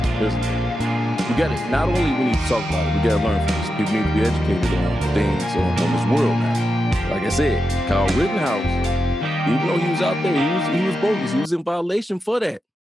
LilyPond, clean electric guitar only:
\new Staff \with { instrumentName = "Clean electric guitar" } { \time 6/8 \key ees \major \tempo 4. = 52 <bes, d aes d' f'>8 <aes d' f'>8 <d aes d' f'>8 <bes, d aes d' f'>4 <aes d' f'>8 | <ees f g ees' bes'>4. <ees f g ees' bes'>4. | <bes, d f bes d' bes'>4. <bes, d f bes d' bes'>4. | <f c' f' g'>4. <f c' f' g'>4. |
<ees g bes ees' g'>4. <ees g bes ees' g'>4. | }